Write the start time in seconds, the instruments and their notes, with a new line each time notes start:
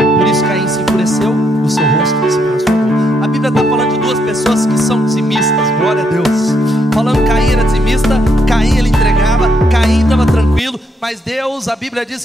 Already playing: felt piano D3 A3
0.00 felt piano F#4 A4, clean electric guitar A5
0.21 clean electric guitar D5, cajon slap
0.43 clean electric guitar F#4, cajon slap
0.65 cajon slap
0.71 cajon slap
0.77 cajon slap
0.82 cajon slap
0.88 clean electric guitar A3, cajon slap
1.10 clean electric guitar D3, cajon slap
1.21 cajon slap
1.33 cajon slap
1.55 cajon slap
1.77 clean electric guitar A5, cajon slap
2.00 clean electric guitar D5, cajon slap
2.22 clean electric guitar F#4, cajon slap
2.44 cajon slap
2.67 clean electric guitar A3, cajon slap
2.89 clean electric guitar D3, cajon slap
3.12 cajon slap
3.34 cajon slap
3.55 felt piano D3 A3 F#4 A4, clean electric guitar A5, cajon slap
3.79 clean electric guitar D5, cajon slap
4.01 clean electric guitar F#4, cajon slap
4.24 cajon slap
4.29 cajon slap
4.35 cajon slap
4.40 cajon slap
4.46 clean electric guitar A3, cajon slap
4.68 clean electric guitar D3, cajon slap
4.80 cajon slap
4.91 cajon slap
5.13 cajon slap
5.36 clean electric guitar A5, cajon slap
5.58 clean electric guitar D5, cajon slap
5.80 clean electric guitar F#4, cajon slap
6.03 cajon slap
6.25 clean electric guitar A3, cajon slap
6.47 clean electric guitar D3, cajon slap
6.55 cajon slap
6.62 cajon slap
6.70 cajon slap
6.92 cajon slap
7.13 808-style bass D1, felt piano D3 A3 F#4 A4, clean electric guitar A5, cajon bass
7.37 clean electric guitar D5, cajon slap
7.48 808-style bass D1, cajon bass
7.59 clean electric guitar F#4, cajon slap
7.82 cajon slap
7.87 cajon slap
7.93 cajon slap
7.99 cajon slap
8.04 clean electric guitar A3, cajon slap
8.27 808-style bass D1, clean electric guitar D3, cajon bass
8.38 cajon slap
8.49 cajon slap
8.71 808-style bass D1, cajon bass
8.94 808-style bass D1, clean electric guitar A5, cajon bass
9.16 clean electric guitar D5, cajon slap
9.39 clean electric guitar F#4, cajon slap
9.61 808-style bass D2, cajon slap
9.83 clean electric guitar A3, cajon slap
10.06 clean electric guitar D3, cajon slap
10.28 808-style bass D2, cajon bass
10.50 cajon slap